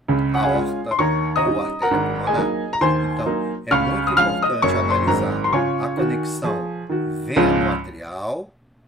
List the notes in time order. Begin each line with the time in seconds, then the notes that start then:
0.08 C#2 C#3
0.35 F#5
0.43 G#4 F5 G#5
0.54 G#3 C#4 F4
0.91 C6
0.99 D#2 D#3 C#5 A#5 C#6
1.36 D#5 A#5 D#6
1.46 G3 C#4 D#4
1.82 A#4 F#5 A#5
1.91 G#1 G#2
2.27 G#4 D#5 G#5
2.38 F#3 A#3 D#4
2.73 A#5
2.81 D#2 D#3 C5 G#5 C6
3.26 F#3 A#3 D#4
3.71 C#2 C#3 F5 C#6 F6
4.07 D#6
4.17 F3 G#3 C#4 F5 F6
4.42 D#5 D#6
4.62 F#1 F#2 F#3 A#3 C#4 C#5 C#6
4.90 C5 C6
5.07 G#1 G#2 F#3 G#3 C4 A#4 A#5
5.44 C6
5.52 C#3 F4 C#5 G#5 C#6
5.97 D#3 F#4
6.44 F3 G#4
6.89 D#3 F#4
7.36 C#2 G#2 F3 G#3 C#4 F4